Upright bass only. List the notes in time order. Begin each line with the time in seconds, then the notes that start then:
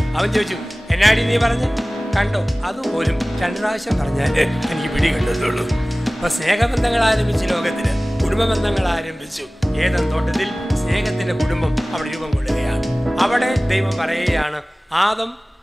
0.00 B1
1.06 A1
1.41 B1
2.13 G#1
3.07 A1
3.92 B1
4.85 muted upright bass stroke
4.99 A#1
5.71 B1
6.77 A1
7.13 B1
7.85 G#1
8.20 F#1
8.78 F#1
9.63 B1
10.56 muted upright bass stroke
10.70 A#1
11.42 B1
12.49 A1
12.85 B1
13.56 G#1